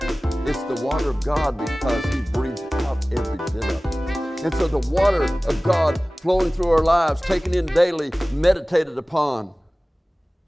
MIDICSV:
0, 0, Header, 1, 5, 480
1, 0, Start_track
1, 0, Tempo, 451128
1, 576, Time_signature, 4, 2, 24, 8
1, 9094, End_track
2, 0, Start_track
2, 0, Title_t, "Muted trumpet"
2, 0, Program_c, 0, 59
2, 10, Note_on_c, 0, 72, 92
2, 91, Note_off_c, 0, 72, 0
2, 490, Note_on_c, 0, 67, 95
2, 571, Note_off_c, 0, 67, 0
2, 1452, Note_on_c, 0, 67, 101
2, 1532, Note_off_c, 0, 67, 0
2, 1775, Note_on_c, 0, 69, 96
2, 1924, Note_off_c, 0, 69, 0
2, 2017, Note_on_c, 0, 74, 90
2, 2318, Note_off_c, 0, 74, 0
2, 3850, Note_on_c, 0, 72, 100
2, 3931, Note_off_c, 0, 72, 0
2, 4331, Note_on_c, 0, 67, 91
2, 4412, Note_off_c, 0, 67, 0
2, 5290, Note_on_c, 0, 67, 99
2, 5499, Note_off_c, 0, 67, 0
2, 5529, Note_on_c, 0, 64, 91
2, 5611, Note_off_c, 0, 64, 0
2, 6095, Note_on_c, 0, 64, 91
2, 6195, Note_off_c, 0, 64, 0
2, 6249, Note_on_c, 0, 64, 79
2, 6304, Note_off_c, 0, 64, 0
2, 7693, Note_on_c, 0, 72, 90
2, 7773, Note_off_c, 0, 72, 0
2, 8172, Note_on_c, 0, 67, 93
2, 8252, Note_off_c, 0, 67, 0
2, 9094, End_track
3, 0, Start_track
3, 0, Title_t, "Synth stab"
3, 0, Program_c, 1, 62
3, 10, Note_on_c, 1, 60, 78
3, 10, Note_on_c, 1, 64, 68
3, 10, Note_on_c, 1, 65, 71
3, 10, Note_on_c, 1, 71, 84
3, 95, Note_off_c, 1, 60, 0
3, 95, Note_off_c, 1, 64, 0
3, 95, Note_off_c, 1, 65, 0
3, 95, Note_off_c, 1, 71, 0
3, 250, Note_on_c, 1, 60, 85
3, 250, Note_on_c, 1, 64, 76
3, 250, Note_on_c, 1, 65, 76
3, 250, Note_on_c, 1, 69, 86
3, 555, Note_off_c, 1, 60, 0
3, 555, Note_off_c, 1, 64, 0
3, 555, Note_off_c, 1, 65, 0
3, 555, Note_off_c, 1, 69, 0
3, 574, Note_on_c, 1, 60, 80
3, 574, Note_on_c, 1, 62, 75
3, 574, Note_on_c, 1, 65, 71
3, 574, Note_on_c, 1, 71, 92
3, 933, Note_off_c, 1, 60, 0
3, 933, Note_off_c, 1, 62, 0
3, 933, Note_off_c, 1, 65, 0
3, 933, Note_off_c, 1, 71, 0
3, 970, Note_on_c, 1, 60, 84
3, 970, Note_on_c, 1, 62, 74
3, 970, Note_on_c, 1, 65, 76
3, 970, Note_on_c, 1, 69, 92
3, 1055, Note_off_c, 1, 60, 0
3, 1055, Note_off_c, 1, 62, 0
3, 1055, Note_off_c, 1, 65, 0
3, 1055, Note_off_c, 1, 69, 0
3, 1451, Note_on_c, 1, 60, 81
3, 1451, Note_on_c, 1, 62, 77
3, 1451, Note_on_c, 1, 65, 76
3, 1451, Note_on_c, 1, 69, 94
3, 1536, Note_off_c, 1, 60, 0
3, 1536, Note_off_c, 1, 62, 0
3, 1536, Note_off_c, 1, 65, 0
3, 1536, Note_off_c, 1, 69, 0
3, 1690, Note_on_c, 1, 69, 93
3, 1691, Note_on_c, 1, 60, 86
3, 1691, Note_on_c, 1, 62, 77
3, 1691, Note_on_c, 1, 65, 76
3, 1869, Note_off_c, 1, 60, 0
3, 1869, Note_off_c, 1, 62, 0
3, 1869, Note_off_c, 1, 65, 0
3, 1869, Note_off_c, 1, 69, 0
3, 1930, Note_on_c, 1, 60, 97
3, 1930, Note_on_c, 1, 62, 89
3, 1930, Note_on_c, 1, 65, 91
3, 1930, Note_on_c, 1, 69, 104
3, 2133, Note_off_c, 1, 60, 0
3, 2133, Note_off_c, 1, 62, 0
3, 2133, Note_off_c, 1, 65, 0
3, 2133, Note_off_c, 1, 69, 0
3, 2169, Note_on_c, 1, 60, 79
3, 2169, Note_on_c, 1, 62, 70
3, 2169, Note_on_c, 1, 65, 72
3, 2169, Note_on_c, 1, 69, 84
3, 2244, Note_off_c, 1, 60, 0
3, 2244, Note_off_c, 1, 62, 0
3, 2244, Note_off_c, 1, 65, 0
3, 2245, Note_off_c, 1, 69, 0
3, 2493, Note_on_c, 1, 71, 84
3, 2494, Note_on_c, 1, 62, 80
3, 2494, Note_on_c, 1, 64, 68
3, 2494, Note_on_c, 1, 67, 71
3, 2853, Note_off_c, 1, 62, 0
3, 2853, Note_off_c, 1, 64, 0
3, 2853, Note_off_c, 1, 67, 0
3, 2853, Note_off_c, 1, 71, 0
3, 2890, Note_on_c, 1, 62, 97
3, 2890, Note_on_c, 1, 64, 91
3, 2890, Note_on_c, 1, 67, 90
3, 2890, Note_on_c, 1, 71, 107
3, 2975, Note_off_c, 1, 62, 0
3, 2975, Note_off_c, 1, 64, 0
3, 2975, Note_off_c, 1, 67, 0
3, 2975, Note_off_c, 1, 71, 0
3, 3368, Note_on_c, 1, 62, 97
3, 3369, Note_on_c, 1, 64, 88
3, 3369, Note_on_c, 1, 67, 91
3, 3369, Note_on_c, 1, 69, 109
3, 3548, Note_off_c, 1, 62, 0
3, 3548, Note_off_c, 1, 64, 0
3, 3548, Note_off_c, 1, 67, 0
3, 3548, Note_off_c, 1, 69, 0
3, 3608, Note_on_c, 1, 67, 80
3, 3609, Note_on_c, 1, 62, 84
3, 3609, Note_on_c, 1, 64, 80
3, 3609, Note_on_c, 1, 71, 92
3, 3694, Note_off_c, 1, 67, 0
3, 3695, Note_off_c, 1, 62, 0
3, 3695, Note_off_c, 1, 64, 0
3, 3695, Note_off_c, 1, 71, 0
3, 3849, Note_on_c, 1, 72, 82
3, 3850, Note_on_c, 1, 62, 78
3, 3850, Note_on_c, 1, 64, 72
3, 3850, Note_on_c, 1, 67, 69
3, 3935, Note_off_c, 1, 62, 0
3, 3935, Note_off_c, 1, 64, 0
3, 3935, Note_off_c, 1, 67, 0
3, 3935, Note_off_c, 1, 72, 0
3, 4089, Note_on_c, 1, 67, 74
3, 4090, Note_on_c, 1, 60, 82
3, 4090, Note_on_c, 1, 64, 75
3, 4090, Note_on_c, 1, 71, 92
3, 4394, Note_off_c, 1, 67, 0
3, 4395, Note_off_c, 1, 60, 0
3, 4395, Note_off_c, 1, 64, 0
3, 4395, Note_off_c, 1, 71, 0
3, 4414, Note_on_c, 1, 60, 80
3, 4414, Note_on_c, 1, 64, 77
3, 4414, Note_on_c, 1, 67, 72
3, 4414, Note_on_c, 1, 72, 88
3, 4773, Note_off_c, 1, 60, 0
3, 4773, Note_off_c, 1, 64, 0
3, 4773, Note_off_c, 1, 67, 0
3, 4773, Note_off_c, 1, 72, 0
3, 4810, Note_on_c, 1, 71, 94
3, 4811, Note_on_c, 1, 60, 86
3, 4811, Note_on_c, 1, 64, 77
3, 4811, Note_on_c, 1, 67, 77
3, 4895, Note_off_c, 1, 60, 0
3, 4895, Note_off_c, 1, 67, 0
3, 4895, Note_off_c, 1, 71, 0
3, 4896, Note_off_c, 1, 64, 0
3, 5289, Note_on_c, 1, 67, 77
3, 5290, Note_on_c, 1, 60, 79
3, 5290, Note_on_c, 1, 64, 76
3, 5290, Note_on_c, 1, 71, 90
3, 5375, Note_off_c, 1, 60, 0
3, 5375, Note_off_c, 1, 64, 0
3, 5375, Note_off_c, 1, 67, 0
3, 5375, Note_off_c, 1, 71, 0
3, 5528, Note_on_c, 1, 67, 75
3, 5529, Note_on_c, 1, 60, 84
3, 5529, Note_on_c, 1, 64, 77
3, 5529, Note_on_c, 1, 71, 95
3, 5708, Note_off_c, 1, 60, 0
3, 5708, Note_off_c, 1, 64, 0
3, 5708, Note_off_c, 1, 67, 0
3, 5708, Note_off_c, 1, 71, 0
3, 6010, Note_on_c, 1, 60, 73
3, 6010, Note_on_c, 1, 64, 71
3, 6010, Note_on_c, 1, 67, 67
3, 6010, Note_on_c, 1, 71, 81
3, 6095, Note_off_c, 1, 60, 0
3, 6095, Note_off_c, 1, 64, 0
3, 6095, Note_off_c, 1, 67, 0
3, 6095, Note_off_c, 1, 71, 0
3, 6250, Note_on_c, 1, 60, 80
3, 6250, Note_on_c, 1, 64, 76
3, 6250, Note_on_c, 1, 67, 73
3, 6250, Note_on_c, 1, 71, 87
3, 6322, Note_off_c, 1, 60, 0
3, 6322, Note_off_c, 1, 64, 0
3, 6322, Note_off_c, 1, 67, 0
3, 6322, Note_off_c, 1, 71, 0
3, 9094, End_track
4, 0, Start_track
4, 0, Title_t, "Sub bass"
4, 0, Program_c, 2, 38
4, 11, Note_on_c, 2, 26, 81
4, 169, Note_off_c, 2, 26, 0
4, 250, Note_on_c, 2, 38, 98
4, 335, Note_on_c, 2, 33, 88
4, 351, Note_off_c, 2, 38, 0
4, 450, Note_off_c, 2, 33, 0
4, 491, Note_on_c, 2, 26, 88
4, 553, Note_off_c, 2, 26, 0
4, 970, Note_on_c, 2, 31, 98
4, 1625, Note_off_c, 2, 31, 0
4, 1930, Note_on_c, 2, 31, 81
4, 2088, Note_off_c, 2, 31, 0
4, 2170, Note_on_c, 2, 43, 104
4, 2255, Note_on_c, 2, 36, 91
4, 2271, Note_off_c, 2, 43, 0
4, 2369, Note_off_c, 2, 36, 0
4, 2410, Note_on_c, 2, 36, 86
4, 2473, Note_off_c, 2, 36, 0
4, 2891, Note_on_c, 2, 36, 99
4, 3545, Note_off_c, 2, 36, 0
4, 3849, Note_on_c, 2, 36, 86
4, 4008, Note_off_c, 2, 36, 0
4, 4090, Note_on_c, 2, 31, 101
4, 4173, Note_on_c, 2, 33, 88
4, 4189, Note_off_c, 2, 31, 0
4, 4289, Note_off_c, 2, 33, 0
4, 4329, Note_on_c, 2, 33, 86
4, 4392, Note_off_c, 2, 33, 0
4, 4809, Note_on_c, 2, 33, 96
4, 5615, Note_on_c, 2, 28, 108
4, 5631, Note_off_c, 2, 33, 0
4, 5945, Note_off_c, 2, 28, 0
4, 6009, Note_on_c, 2, 45, 102
4, 6095, Note_on_c, 2, 40, 81
4, 6111, Note_off_c, 2, 45, 0
4, 6290, Note_off_c, 2, 40, 0
4, 6730, Note_on_c, 2, 26, 96
4, 7385, Note_off_c, 2, 26, 0
4, 7691, Note_on_c, 2, 26, 79
4, 7848, Note_off_c, 2, 26, 0
4, 7931, Note_on_c, 2, 38, 95
4, 8014, Note_on_c, 2, 33, 86
4, 8030, Note_off_c, 2, 38, 0
4, 8129, Note_off_c, 2, 33, 0
4, 8170, Note_on_c, 2, 26, 86
4, 8233, Note_off_c, 2, 26, 0
4, 8651, Note_on_c, 2, 31, 95
4, 9094, Note_off_c, 2, 31, 0
4, 9094, End_track
5, 0, Start_track
5, 0, Title_t, "Drums"
5, 12, Note_on_c, 9, 42, 70
5, 17, Note_on_c, 9, 82, 49
5, 96, Note_off_c, 9, 42, 0
5, 96, Note_on_c, 9, 38, 123
5, 96, Note_on_c, 9, 42, 69
5, 102, Note_off_c, 9, 82, 0
5, 102, Note_on_c, 9, 82, 38
5, 203, Note_off_c, 9, 38, 0
5, 203, Note_off_c, 9, 42, 0
5, 209, Note_off_c, 9, 82, 0
5, 251, Note_on_c, 9, 36, 62
5, 334, Note_on_c, 9, 82, 85
5, 335, Note_on_c, 9, 42, 85
5, 357, Note_off_c, 9, 36, 0
5, 441, Note_off_c, 9, 82, 0
5, 442, Note_off_c, 9, 42, 0
5, 498, Note_on_c, 9, 82, 52
5, 576, Note_on_c, 9, 42, 73
5, 579, Note_off_c, 9, 82, 0
5, 579, Note_on_c, 9, 82, 36
5, 682, Note_off_c, 9, 42, 0
5, 686, Note_off_c, 9, 82, 0
5, 815, Note_on_c, 9, 42, 106
5, 821, Note_on_c, 9, 82, 96
5, 922, Note_off_c, 9, 42, 0
5, 927, Note_off_c, 9, 82, 0
5, 972, Note_on_c, 9, 26, 68
5, 972, Note_on_c, 9, 42, 39
5, 973, Note_on_c, 9, 82, 54
5, 1056, Note_off_c, 9, 42, 0
5, 1056, Note_on_c, 9, 38, 115
5, 1056, Note_on_c, 9, 42, 67
5, 1056, Note_on_c, 9, 60, 62
5, 1060, Note_off_c, 9, 82, 0
5, 1060, Note_on_c, 9, 82, 39
5, 1078, Note_off_c, 9, 26, 0
5, 1163, Note_off_c, 9, 38, 0
5, 1163, Note_off_c, 9, 42, 0
5, 1163, Note_off_c, 9, 60, 0
5, 1167, Note_off_c, 9, 82, 0
5, 1293, Note_on_c, 9, 82, 82
5, 1296, Note_on_c, 9, 42, 95
5, 1400, Note_off_c, 9, 82, 0
5, 1402, Note_off_c, 9, 42, 0
5, 1448, Note_on_c, 9, 82, 51
5, 1451, Note_on_c, 9, 36, 108
5, 1451, Note_on_c, 9, 42, 73
5, 1451, Note_on_c, 9, 60, 86
5, 1536, Note_off_c, 9, 42, 0
5, 1536, Note_on_c, 9, 42, 70
5, 1538, Note_off_c, 9, 82, 0
5, 1538, Note_on_c, 9, 82, 39
5, 1557, Note_off_c, 9, 36, 0
5, 1558, Note_off_c, 9, 60, 0
5, 1642, Note_off_c, 9, 42, 0
5, 1645, Note_off_c, 9, 82, 0
5, 1775, Note_on_c, 9, 36, 63
5, 1775, Note_on_c, 9, 42, 104
5, 1777, Note_on_c, 9, 82, 84
5, 1881, Note_off_c, 9, 36, 0
5, 1882, Note_off_c, 9, 42, 0
5, 1883, Note_off_c, 9, 82, 0
5, 1923, Note_on_c, 9, 82, 48
5, 1931, Note_on_c, 9, 42, 74
5, 2014, Note_off_c, 9, 82, 0
5, 2014, Note_on_c, 9, 82, 36
5, 2016, Note_off_c, 9, 42, 0
5, 2016, Note_on_c, 9, 38, 119
5, 2016, Note_on_c, 9, 42, 72
5, 2120, Note_off_c, 9, 82, 0
5, 2122, Note_off_c, 9, 38, 0
5, 2122, Note_off_c, 9, 42, 0
5, 2171, Note_on_c, 9, 36, 105
5, 2256, Note_on_c, 9, 26, 31
5, 2256, Note_on_c, 9, 38, 57
5, 2256, Note_on_c, 9, 42, 91
5, 2260, Note_on_c, 9, 82, 91
5, 2277, Note_off_c, 9, 36, 0
5, 2362, Note_off_c, 9, 26, 0
5, 2362, Note_off_c, 9, 38, 0
5, 2362, Note_off_c, 9, 42, 0
5, 2367, Note_off_c, 9, 82, 0
5, 2404, Note_on_c, 9, 82, 52
5, 2486, Note_off_c, 9, 82, 0
5, 2486, Note_on_c, 9, 82, 42
5, 2495, Note_on_c, 9, 36, 116
5, 2496, Note_on_c, 9, 42, 71
5, 2592, Note_off_c, 9, 82, 0
5, 2601, Note_off_c, 9, 36, 0
5, 2602, Note_off_c, 9, 42, 0
5, 2733, Note_on_c, 9, 82, 97
5, 2735, Note_on_c, 9, 42, 103
5, 2839, Note_off_c, 9, 82, 0
5, 2841, Note_off_c, 9, 42, 0
5, 2884, Note_on_c, 9, 82, 52
5, 2891, Note_on_c, 9, 26, 71
5, 2976, Note_on_c, 9, 38, 116
5, 2976, Note_on_c, 9, 42, 68
5, 2976, Note_on_c, 9, 60, 61
5, 2978, Note_off_c, 9, 82, 0
5, 2978, Note_on_c, 9, 82, 37
5, 2997, Note_off_c, 9, 26, 0
5, 3082, Note_off_c, 9, 38, 0
5, 3082, Note_off_c, 9, 42, 0
5, 3082, Note_off_c, 9, 60, 0
5, 3085, Note_off_c, 9, 82, 0
5, 3208, Note_on_c, 9, 82, 95
5, 3215, Note_on_c, 9, 42, 100
5, 3314, Note_off_c, 9, 82, 0
5, 3322, Note_off_c, 9, 42, 0
5, 3370, Note_on_c, 9, 36, 106
5, 3371, Note_on_c, 9, 42, 73
5, 3371, Note_on_c, 9, 60, 88
5, 3372, Note_on_c, 9, 82, 54
5, 3456, Note_off_c, 9, 42, 0
5, 3456, Note_on_c, 9, 42, 68
5, 3458, Note_off_c, 9, 82, 0
5, 3458, Note_on_c, 9, 82, 42
5, 3477, Note_off_c, 9, 36, 0
5, 3477, Note_off_c, 9, 60, 0
5, 3562, Note_off_c, 9, 42, 0
5, 3565, Note_off_c, 9, 82, 0
5, 3695, Note_on_c, 9, 36, 108
5, 3695, Note_on_c, 9, 42, 107
5, 3697, Note_on_c, 9, 82, 89
5, 3801, Note_off_c, 9, 36, 0
5, 3801, Note_off_c, 9, 42, 0
5, 3803, Note_off_c, 9, 82, 0
5, 3848, Note_on_c, 9, 82, 43
5, 3851, Note_on_c, 9, 42, 73
5, 3935, Note_off_c, 9, 42, 0
5, 3935, Note_on_c, 9, 38, 120
5, 3935, Note_on_c, 9, 42, 73
5, 3936, Note_off_c, 9, 82, 0
5, 3936, Note_on_c, 9, 82, 42
5, 4041, Note_off_c, 9, 38, 0
5, 4041, Note_off_c, 9, 42, 0
5, 4042, Note_off_c, 9, 82, 0
5, 4090, Note_on_c, 9, 36, 59
5, 4172, Note_on_c, 9, 82, 87
5, 4175, Note_on_c, 9, 42, 94
5, 4197, Note_off_c, 9, 36, 0
5, 4279, Note_off_c, 9, 82, 0
5, 4281, Note_off_c, 9, 42, 0
5, 4331, Note_on_c, 9, 82, 50
5, 4413, Note_off_c, 9, 82, 0
5, 4413, Note_on_c, 9, 82, 37
5, 4415, Note_on_c, 9, 42, 71
5, 4519, Note_off_c, 9, 82, 0
5, 4522, Note_off_c, 9, 42, 0
5, 4656, Note_on_c, 9, 26, 31
5, 4656, Note_on_c, 9, 42, 107
5, 4657, Note_on_c, 9, 82, 92
5, 4762, Note_off_c, 9, 26, 0
5, 4762, Note_off_c, 9, 42, 0
5, 4764, Note_off_c, 9, 82, 0
5, 4812, Note_on_c, 9, 26, 68
5, 4812, Note_on_c, 9, 42, 40
5, 4818, Note_on_c, 9, 82, 49
5, 4895, Note_off_c, 9, 42, 0
5, 4895, Note_on_c, 9, 38, 114
5, 4895, Note_on_c, 9, 42, 65
5, 4895, Note_on_c, 9, 60, 62
5, 4900, Note_off_c, 9, 82, 0
5, 4900, Note_on_c, 9, 82, 42
5, 4918, Note_off_c, 9, 26, 0
5, 5002, Note_off_c, 9, 38, 0
5, 5002, Note_off_c, 9, 42, 0
5, 5002, Note_off_c, 9, 60, 0
5, 5006, Note_off_c, 9, 82, 0
5, 5136, Note_on_c, 9, 42, 98
5, 5146, Note_on_c, 9, 82, 88
5, 5242, Note_off_c, 9, 42, 0
5, 5252, Note_off_c, 9, 82, 0
5, 5291, Note_on_c, 9, 36, 101
5, 5292, Note_on_c, 9, 42, 74
5, 5292, Note_on_c, 9, 60, 82
5, 5293, Note_on_c, 9, 82, 55
5, 5368, Note_off_c, 9, 82, 0
5, 5368, Note_on_c, 9, 82, 34
5, 5375, Note_off_c, 9, 42, 0
5, 5375, Note_on_c, 9, 42, 68
5, 5397, Note_off_c, 9, 36, 0
5, 5398, Note_off_c, 9, 60, 0
5, 5474, Note_off_c, 9, 82, 0
5, 5482, Note_off_c, 9, 42, 0
5, 5613, Note_on_c, 9, 82, 89
5, 5615, Note_on_c, 9, 42, 113
5, 5720, Note_off_c, 9, 82, 0
5, 5721, Note_off_c, 9, 42, 0
5, 5768, Note_on_c, 9, 82, 47
5, 5771, Note_on_c, 9, 42, 69
5, 5848, Note_off_c, 9, 82, 0
5, 5848, Note_on_c, 9, 82, 38
5, 5855, Note_off_c, 9, 42, 0
5, 5855, Note_on_c, 9, 38, 125
5, 5855, Note_on_c, 9, 42, 71
5, 5955, Note_off_c, 9, 82, 0
5, 5961, Note_off_c, 9, 38, 0
5, 5961, Note_off_c, 9, 42, 0
5, 6096, Note_on_c, 9, 26, 31
5, 6096, Note_on_c, 9, 38, 57
5, 6096, Note_on_c, 9, 42, 99
5, 6096, Note_on_c, 9, 82, 81
5, 6202, Note_off_c, 9, 26, 0
5, 6202, Note_off_c, 9, 38, 0
5, 6202, Note_off_c, 9, 42, 0
5, 6202, Note_off_c, 9, 82, 0
5, 6244, Note_on_c, 9, 82, 52
5, 6335, Note_on_c, 9, 36, 114
5, 6335, Note_on_c, 9, 42, 64
5, 6351, Note_off_c, 9, 82, 0
5, 6441, Note_off_c, 9, 36, 0
5, 6441, Note_off_c, 9, 42, 0
5, 6574, Note_on_c, 9, 42, 102
5, 6681, Note_off_c, 9, 42, 0
5, 6815, Note_on_c, 9, 38, 114
5, 6815, Note_on_c, 9, 42, 60
5, 6815, Note_on_c, 9, 60, 56
5, 6921, Note_off_c, 9, 38, 0
5, 6921, Note_off_c, 9, 42, 0
5, 6921, Note_off_c, 9, 60, 0
5, 7055, Note_on_c, 9, 42, 105
5, 7161, Note_off_c, 9, 42, 0
5, 7211, Note_on_c, 9, 36, 106
5, 7211, Note_on_c, 9, 42, 67
5, 7211, Note_on_c, 9, 60, 75
5, 7295, Note_off_c, 9, 42, 0
5, 7295, Note_on_c, 9, 42, 62
5, 7317, Note_off_c, 9, 36, 0
5, 7317, Note_off_c, 9, 60, 0
5, 7401, Note_off_c, 9, 42, 0
5, 7535, Note_on_c, 9, 36, 103
5, 7535, Note_on_c, 9, 42, 106
5, 7641, Note_off_c, 9, 42, 0
5, 7642, Note_off_c, 9, 36, 0
5, 7691, Note_on_c, 9, 42, 67
5, 7777, Note_off_c, 9, 42, 0
5, 7777, Note_on_c, 9, 38, 116
5, 7777, Note_on_c, 9, 42, 66
5, 7883, Note_off_c, 9, 38, 0
5, 7883, Note_off_c, 9, 42, 0
5, 7932, Note_on_c, 9, 26, 73
5, 8016, Note_on_c, 9, 42, 100
5, 8038, Note_off_c, 9, 26, 0
5, 8123, Note_off_c, 9, 42, 0
5, 8173, Note_on_c, 9, 26, 67
5, 8258, Note_on_c, 9, 42, 64
5, 8279, Note_off_c, 9, 26, 0
5, 8364, Note_off_c, 9, 42, 0
5, 8497, Note_on_c, 9, 42, 102
5, 8604, Note_off_c, 9, 42, 0
5, 8653, Note_on_c, 9, 38, 63
5, 8737, Note_off_c, 9, 38, 0
5, 8737, Note_on_c, 9, 38, 112
5, 8737, Note_on_c, 9, 42, 58
5, 8737, Note_on_c, 9, 60, 54
5, 8843, Note_off_c, 9, 38, 0
5, 8843, Note_off_c, 9, 42, 0
5, 8843, Note_off_c, 9, 60, 0
5, 8977, Note_on_c, 9, 42, 106
5, 9084, Note_off_c, 9, 42, 0
5, 9094, End_track
0, 0, End_of_file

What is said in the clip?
It's the water of God because He breathed out every bit of it. And so the water of God flowing through our lives, taken in daily, meditated upon,